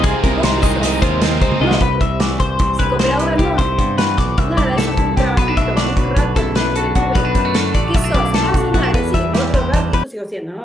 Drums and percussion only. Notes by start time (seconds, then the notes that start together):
0.04 kick, closed hi-hat
0.24 kick, closed hi-hat
0.43 snare, closed hi-hat
0.63 kick, closed hi-hat
0.83 snare, closed hi-hat
1.02 kick, closed hi-hat
1.22 snare, closed hi-hat
1.41 kick, closed hi-hat
1.51 high tom
1.71 snare
1.80 kick, closed hi-hat
2.01 kick, closed hi-hat
2.20 snare, closed hi-hat
2.40 kick, closed hi-hat
2.59 kick, closed hi-hat
2.79 kick, closed hi-hat
2.99 snare, closed hi-hat
3.19 closed hi-hat
3.39 kick, closed hi-hat
3.59 kick, closed hi-hat
3.79 kick, closed hi-hat
3.98 snare, closed hi-hat
4.18 kick, snare, closed hi-hat
4.38 kick, closed hi-hat
4.58 kick, closed hi-hat
4.78 snare, closed hi-hat
4.97 kick, closed hi-hat
5.17 kick, snare, closed hi-hat
5.37 kick, closed hi-hat
5.57 kick, closed hi-hat
5.77 snare, closed hi-hat
5.97 kick, closed hi-hat
6.17 kick, closed hi-hat
6.36 kick, snare, closed hi-hat
6.55 snare, closed hi-hat
6.76 closed hi-hat
6.95 kick, closed hi-hat
7.15 kick, closed hi-hat
7.35 kick, closed hi-hat
7.54 snare, closed hi-hat
7.74 kick, closed hi-hat
7.94 kick, closed hi-hat
8.14 kick, closed hi-hat
8.34 snare, closed hi-hat
8.54 kick, closed hi-hat
8.74 kick, closed hi-hat
8.94 kick, closed hi-hat
9.14 kick, closed hi-hat
9.34 snare, closed hi-hat
9.54 kick, closed hi-hat
9.74 kick, closed hi-hat
9.93 kick, closed hi-hat